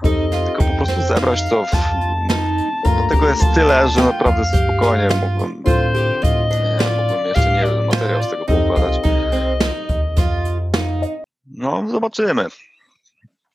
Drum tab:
HH |xxxxxxxxxx|xxxxxxxxxx|xxxxxxxxxx|xxxxxxxxxx|
SD |-o-oo-o-o-|----o--oo-|----o-o-o-|----o-o-o-|
BD |o-o---o---|ooo--oo---|o-o---o---|ooo--oo---|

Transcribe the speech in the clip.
tylko po prostu zebrać to, w, bo tego jest tyle, że naprawdę spokojnie mógłbym, e, mógłbym jeszcze nie jeden materiał z tego poukładać. No, zobaczymy.